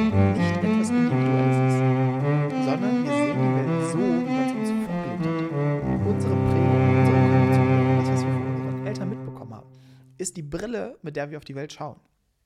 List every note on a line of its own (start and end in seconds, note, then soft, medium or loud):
0.00 0.14 A3 medium
0.14 0.38 G2 medium
0.39 0.63 F3 medium
0.64 0.88 A3 medium
0.90 1.15 B3 medium
1.15 2.22 C3 medium
2.24 2.51 D3 soft
2.52 2.79 C4 soft
2.81 3.08 B3 medium
3.08 3.36 D4 medium
3.36 3.65 C3 medium
3.67 3.96 E3 soft
3.97 4.26 B3 soft
4.28 4.57 C4 soft
4.57 4.87 A3 soft
4.89 5.21 F3 soft
5.21 5.52 E3 soft
5.53 5.83 D3 soft
5.83 6.06 C2 medium
6.06 8.37 G2 soft
6.06 9.19 C3 medium